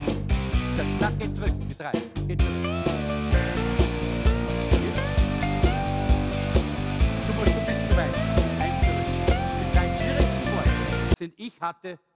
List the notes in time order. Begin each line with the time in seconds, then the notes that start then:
0.06 G1 G2 D3, snare, closed hi-hat
0.29 C2 C3 G3 C4, kick, closed hi-hat
0.42 closed hi-hat
0.52 B1 B2 F#3 B3, kick, closed hi-hat
0.76 G1 G2 D3 G3, closed hi-hat
0.88 closed hi-hat
1.00 G1 G2 D3, snare, closed hi-hat
1.23 G1 G2 D3, closed hi-hat
1.36 closed hi-hat
1.46 G1 G2 D3, kick, closed hi-hat
1.59 snare
1.69 closed hi-hat
1.93 snare, closed hi-hat
2.16 G1 G2 D3, closed hi-hat
2.39 F2 F3 C4 F4, kick, closed hi-hat
2.63 E5, closed hi-hat
2.75 closed hi-hat
2.85 D2 D3 A3 D4, snare, closed hi-hat
3.09 D5, closed hi-hat
3.20 closed hi-hat
3.31 A#1 A#2 D3 F3 A#3 D4 C5, kick, crash
3.44 closed hi-hat
3.55 A#1 F3 A#3 D4 A#4, closed hi-hat
3.69 snare
3.77 A#1 D3 F3 A#3 D4, kick, snare, closed hi-hat
4.01 A#1, closed hi-hat
4.15 closed hi-hat
4.25 A#1 A#4, kick, closed hi-hat
4.48 A#1 F3 A#3 D4, closed hi-hat
4.70 F2 A#2 D3 F3 A#3 D4 A4, kick, snare, closed hi-hat
4.94 G1 G2 D3 G3 B3 D4, closed hi-hat
4.98 D5
5.16 G1 G2 D3 G3 B3 D4, kick, closed hi-hat
5.29 closed hi-hat
5.40 G1 G3 B3 D4 F5, closed hi-hat
5.51 snare, closed hi-hat
5.62 G1 D3 G3 B3 D4 G5, kick, snare, closed hi-hat
5.86 G1, closed hi-hat
6.09 G1, kick, closed hi-hat
6.31 G1 G3 B3 D4, closed hi-hat
6.41 F5
6.53 D2 G2 D3 G3 B3 D4, kick, snare, closed hi-hat
6.67 closed hi-hat
6.75 G1 G3 B3 D4, closed hi-hat
6.99 A1 A2 E3 A3 C4 E4, kick, closed hi-hat
7.12 closed hi-hat
7.22 A1 A3 C4 E4, closed hi-hat
7.36 snare
7.44 A1 E3 A3 C4 E4 E5, kick, snare, closed hi-hat
7.68 A1 D5, closed hi-hat
7.80 closed hi-hat
7.91 A1 C5, kick, closed hi-hat
8.13 A1 A3 C4 E4 E5, closed hi-hat
8.37 E2 A2 E3 A3 C4 E4, kick, snare, closed hi-hat
8.59 F1 F3 G3 C4 F4 G5, closed hi-hat
8.81 F1 F3 G3 F5, kick, closed hi-hat
8.86 C4 F4
8.93 closed hi-hat
9.04 F1 C4 F4, closed hi-hat
9.08 G3
9.16 closed hi-hat
9.27 F1 F3 G3 C4, kick, snare, closed hi-hat
9.31 F4 G5
9.50 F1, closed hi-hat
9.73 F1 F5, kick, closed hi-hat
9.96 F1 C4 F4, closed hi-hat
10.00 G3 E5
10.19 C2 F3 G3 C4 F4, kick, snare, closed hi-hat
10.31 closed hi-hat
10.42 B1 G3 C4 F4, closed hi-hat
10.47 D5
10.64 A#1 A#2 D3 F3 A#3, kick, crash
10.69 D4 C5
10.76 closed hi-hat
10.87 A#1 F3 A#3 D4, closed hi-hat
10.93 A#4
11.00 snare
11.11 closed hi-hat